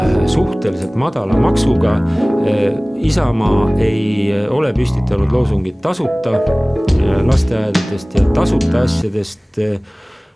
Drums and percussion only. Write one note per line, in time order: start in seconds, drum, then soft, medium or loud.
6.88 kick medium
6.88 closed hi-hat medium
7.32 kick medium
7.32 snare soft
7.32 closed hi-hat soft
7.32 shaker soft
7.75 snare loud
7.75 closed hi-hat medium
8.17 kick loud
8.17 shaker soft
8.61 closed hi-hat medium